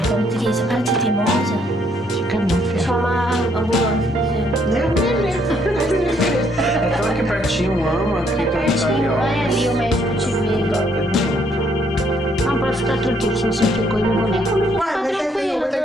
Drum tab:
HH |x-xx-xx-xx-x|x-xx-xx-xx-x|x-xx-xx-xx-x|
SD |---o----oo--|---o-----o--|---o-----o--|
BD |o-----o-----|o-----o-----|o----oo-----|